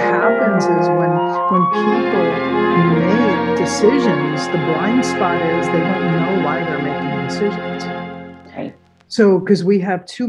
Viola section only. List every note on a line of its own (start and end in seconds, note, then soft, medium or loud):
1.72 1.91 G#3 soft
1.93 2.12 C4 soft
2.12 2.32 G#3 soft
2.32 2.52 C4 soft
2.53 2.71 G#3 soft
2.73 2.93 C4 soft
2.93 3.12 A#3 soft
3.15 3.36 C#4 soft
3.35 3.58 A#3 soft
3.58 3.81 C#4 soft
3.81 4.04 A#3 soft
4.05 4.30 C#4 soft
4.29 7.92 C4 soft